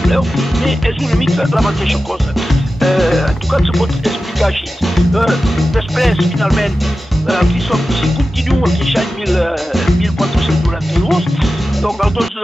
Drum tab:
HH |xxx-x-oxxxxxxxx-|xxxxxxx-xxx-x-xx|xxx-x-oxxxxxxxx-|xxxxxxx-xxx-x-xx|
SD |-ooo------oo---o|--oo------oo---o|--oo------o-o--o|oooo------o----o|
BD |o--o-o-o--o---o-|o----o-o--------|o--o-o-o--o---o-|o----o-o--------|

HH |xxx-x-oxxxxxxxx-|
SD |--oo------oo---o|
BD |o--o-o-o--o---o-|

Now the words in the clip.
voleu, però és una mica la mateixa cosa. Eh, en tot cas se pot explicar així. Eh, després, finalment, qui som, si continua aquest any mil, eh, 1492, doncs el 12